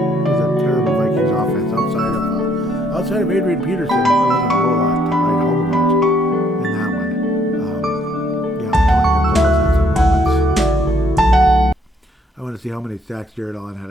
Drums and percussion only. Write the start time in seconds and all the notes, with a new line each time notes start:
8.75 kick, ride
9.35 snare, ride, tambourine
9.66 kick
9.96 kick, ride
10.56 snare, ride, tambourine
11.17 kick, ride